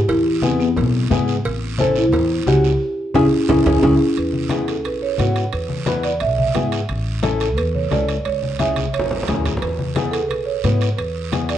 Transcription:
0.08 marimba E4, cowbell, high conga, low conga, long guiro
0.42 nylon-string guitar B3 E4 G#4, marimba C4, high conga, short guiro
0.60 marimba B3, short guiro
0.76 upright bass B1, cowbell, high conga, low conga, long guiro
1.10 upright bass G#2, nylon-string guitar B3 E4 G#4, high conga, low conga, low timbale, short guiro
1.28 short guiro
1.45 upright bass A1, cowbell, high conga, long guiro
1.78 nylon-string guitar C#4 E4 A4, marimba C5, high conga, short guiro
1.95 marimba E4, short guiro
2.12 upright bass E2, cowbell, high conga, low conga, long guiro
2.46 upright bass C#2, nylon-string guitar C#4 E4 F#4, marimba G4, high conga, short guiro
2.64 short guiro
3.14 upright bass C#2, nylon-string guitar C#4 E4 G#4, marimba C#4 E4 G#4, low conga, high timbale, long guiro
3.49 upright bass C#2, nylon-string guitar C#4 E4 G#4, marimba C#4 E4 G#4, low conga, high timbale, long guiro
3.66 upright bass C#2, marimba C#4 E4 G#4, nylon-string guitar C#4 E4 G#4, low conga, high timbale, long guiro
3.83 upright bass C#2, nylon-string guitar C#4 E4 G#4, marimba C#4 E4 G#4, low conga, high timbale, long guiro
4.17 upright bass E2, marimba B4, high conga, high timbale, long guiro
4.33 high conga
4.50 nylon-string guitar B3 E4 G#4, marimba G#4, high conga, high timbale, short guiro
4.68 marimba A4, high timbale, short guiro
4.84 upright bass B1, marimba B4, high conga, high timbale, long guiro
5.02 marimba C#5
5.18 upright bass G#2, nylon-string guitar B3 E4 F#4, high conga, high timbale, low timbale, short guiro
5.36 high timbale, short guiro
5.52 upright bass E2, marimba B4, high conga, high timbale, long guiro
5.69 high conga
5.86 nylon-string guitar B3 E4 B4, high conga, high timbale, short guiro
6.04 marimba D5, high timbale, short guiro
6.20 upright bass B1, marimba E5, high conga, high timbale, long guiro
6.38 marimba E5, high conga
6.55 upright bass G#2, nylon-string guitar B3 E4 G#4, high conga, high timbale, low timbale, short guiro
6.72 high timbale, short guiro
6.89 upright bass A1, high conga, high timbale, long guiro
7.23 nylon-string guitar C#4 E4 A4, high conga, high timbale, short guiro
7.40 marimba A4, high timbale, short guiro
7.57 upright bass E2, marimba B4, high conga, high timbale, long guiro
7.75 marimba C#5, high conga
7.91 upright bass C#2, nylon-string guitar C#4 E4 A4, marimba D5, high conga, high timbale, low timbale, short guiro
8.09 high timbale, short guiro
8.25 upright bass C#2, marimba C#5, high conga, high timbale, long guiro
8.43 high conga
8.59 nylon-string guitar C#4 E4 G#4, marimba E5, high conga, high timbale, short guiro
8.76 high conga, high timbale, short guiro
8.93 upright bass G#1, marimba C#5, high timbale, long guiro
8.99 low conga
9.11 low conga
9.23 low conga
9.28 upright bass D2, nylon-string guitar C#4 E4 G#4, high timbale, low timbale, short guiro
9.34 low conga
9.45 low conga, high timbale, short guiro
9.57 marimba B4, low conga
9.62 upright bass E2, high conga, high timbale, long guiro
9.79 high conga
9.95 nylon-string guitar B3 E4 G#4, marimba G#4, high conga, high timbale, short guiro
10.11 marimba A4, high timbale, short guiro
10.29 upright bass B1, marimba B4, high conga, high timbale, long guiro
10.46 marimba C#5
10.64 upright bass G#2, nylon-string guitar B3 E4 B4, high conga, high timbale, low timbale, short guiro
10.81 high timbale, short guiro
10.98 upright bass E2, marimba B4, high conga, high timbale, long guiro
11.32 nylon-string guitar B3 E4 G#4, high conga, high timbale, short guiro
11.49 marimba D5, high timbale, short guiro

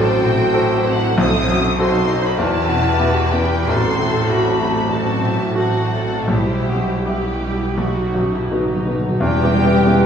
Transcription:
Already playing: double bass section A1, grand piano A1 A2 C4 F#4 A4, viola section F#3 C4, cello section A4, violin section A4 C5 G5
0.25 grand piano A2, cello section F#4
0.54 grand piano C4 F#4 A4, cello section E4
0.84 grand piano C4, violin section F#5
1.18 grand piano B1, double bass section B1, timpani B2, viola section F#3 C4, violin section A4 C5 D#6
1.48 grand piano F#2
1.79 viola section F#3 C4, grand piano C4 F#4 A4, cello section D#4, violin section A4 C5 C6
2.08 grand piano C4, viola section D#4
2.25 violin section B5
2.38 grand piano E2, double bass section E2, viola section E3 E4, cello section E4, violin section G4 B4 A5
2.69 grand piano B2
2.99 grand piano B3 E4 G4, cello section F#4
3.33 grand piano B3, cello section G4, violin section G5
3.68 grand piano A1, double bass section A1, viola section F#3 C4, violin section F#4 A4 C6, cello section A4
3.99 grand piano A2
4.30 grand piano A3 F#4, cello section F#4, violin section B5
4.59 grand piano A3, cello section G4
4.89 grand piano A1, viola section F#3 C4, violin section F#4 A4 A5, cello section F#4
5.21 grand piano A2, cello section E4
5.54 viola section F#3 C4, grand piano A3 F#4, violin section F#4 A4 F#5, cello section F#4
5.92 grand piano A3, cello section A4
6.27 grand piano B1, double bass section B1, viola section G3 E4, violin section E4 G4 C5, cello section G4
6.68 grand piano B2
7.04 viola section G3 E4, grand piano G3 E4 G4, violin section G4 B4
7.41 grand piano G3
7.78 grand piano B1, timpani B2, viola section F#3 D#4, violin section F#4
7.88 timpani B2
7.97 timpani B2
8.05 timpani B2
8.14 grand piano F#2, timpani B2
8.22 timpani B2
8.31 timpani B2, violin section E4
8.39 timpani B2
8.48 timpani B2, grand piano B3 D#4, violin section D#4
8.52 grand piano F#4
8.57 timpani B2
8.65 timpani B2
8.74 timpani B2
8.82 timpani B2
8.86 grand piano B3
8.91 timpani B2
8.99 timpani B2
9.07 timpani B2
9.20 double bass section E1, grand piano E2, cello section E2, trombone section E3 B3, french horn section G3, viola section B3 E4, violin section G4 G5, trumpet B4, flute section G5, tam-tam
9.43 grand piano B3 E4 G4
9.53 viola section G4
9.64 grand piano B3 E4 G4
9.85 viola section B3 G4, grand piano B3 E4 G4

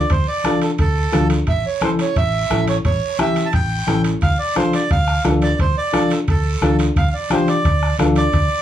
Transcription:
Already playing: accordion D5
0.10 fingered electric bass D2, accordion C5, bombo low, high conga, high timbale, long guiro
0.28 accordion D5
0.44 upright piano D4 F4 A4, bombo rim, high conga, high timbale, short guiro
0.61 accordion A4, high timbale, short guiro
0.78 fingered electric bass D2, accordion A4, bombo low, high conga, high timbale, long guiro
1.12 fingered electric bass D2, upright piano D4 F4 A4, bombo rim, high conga, high timbale, short guiro
1.30 high timbale, short guiro
1.47 fingered electric bass A1, accordion E5, bombo low, high conga, high timbale, long guiro
1.66 accordion C#5
1.81 upright piano C#4 E4 A4, accordion C5, bombo rim, high conga, high timbale, short guiro
1.99 accordion C#5, high timbale, short guiro
2.16 fingered electric bass A1, accordion E5, bombo low, high conga, high timbale, long guiro
2.50 fingered electric bass A1, upright piano C#4 E4 A4, bombo rim, high conga, high timbale, short guiro
2.67 accordion C#5, high timbale, short guiro
2.85 fingered electric bass A1, accordion C#5, bombo low, high conga, high timbale, long guiro
3.19 upright piano C#4 E4 G4, accordion E5, bombo rim, high conga, high timbale, short guiro
3.36 high timbale, short guiro
3.46 accordion A5
3.53 fingered electric bass A1, accordion G5, bombo low, high conga, high timbale, long guiro
3.87 fingered electric bass A1, upright piano C#4 E4 A4, bombo rim, high conga, high timbale, short guiro
4.04 high timbale, short guiro
4.21 fingered electric bass D2, accordion F5, bombo low, high conga, high timbale, long guiro
4.39 accordion D5
4.55 upright piano D4 F4 A4, accordion C5, bombo rim, high conga, high timbale, short guiro
4.73 accordion D5, high timbale, short guiro
4.91 fingered electric bass D2, accordion F5, bombo low, high conga, high timbale, long guiro
5.08 bombo rim
5.24 fingered electric bass D2, upright piano D4 F4 A4, bombo rim, high conga, high timbale, low timbale, short guiro
5.42 accordion D5, high timbale, short guiro
5.59 fingered electric bass D2, accordion C5, bombo low, high conga, high timbale, long guiro
5.78 accordion D5
5.92 upright piano D4 F4 A4, bombo rim, high conga, high timbale, short guiro
6.10 accordion A4, high timbale, short guiro
6.27 fingered electric bass D2, accordion A4, bombo low, high conga, high timbale, long guiro
6.62 fingered electric bass D2, upright piano D4 F4 A4, bombo rim, high conga, high timbale, short guiro
6.79 high timbale, short guiro
6.96 fingered electric bass D2, accordion F5, bombo low, high conga, high timbale, long guiro
7.10 accordion D5 F5
7.30 upright piano D4 F4 G4, accordion C5, bombo rim, high conga, high timbale, short guiro
7.48 accordion D5, high timbale, short guiro
7.65 fingered electric bass D2, bombo low, high timbale, long guiro
7.83 bombo rim
7.98 fingered electric bass D2, upright piano D4 F4 A4, bombo rim, high conga, high timbale, low timbale, short guiro
8.16 accordion D5, high timbale, short guiro
8.33 fingered electric bass D2, bombo low, high conga, high timbale, long guiro

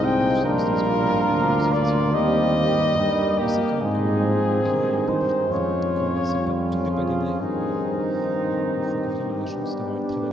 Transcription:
Already playing: tuba C2, trombone G#3, flugelhorn D#4
0.02 trombone section C4, cornet G5
0.43 tuba A#1, trombone G3, trombone section D4, flugelhorn F4, cornet A#4
0.86 trombone section D4
1.28 tuba D2, trombone F3
1.72 trombone A#3, cornet D5
2.12 tuba D#2, trombone G3, trombone section C4, flugelhorn G4, cornet D#5
2.55 flugelhorn G4
2.95 tuba G2, trombone G3, trombone section A#3, flugelhorn D#4
3.38 trombone A#3, cornet G4
3.80 tuba G#2, trombone G#3, trombone section C4, flugelhorn D#4, cornet G#4
4.24 trombone F3
4.63 tuba G2, trombone D#3, flugelhorn D#4
5.07 trombone D#3, cornet C5
5.50 tuba F2, trombone G#3, trombone section C#4, flugelhorn F4, cornet C#5
6.39 trombone G3, trombone section C#4, flugelhorn F4
6.88 trombone F3, cornet G#4
7.40 tuba G2, trombone D#3, trombone section C4, flugelhorn D#4, cornet G#4
8.47 cornet G4
9.50 tuba G2, trombone G3, trombone section B3, flugelhorn D4

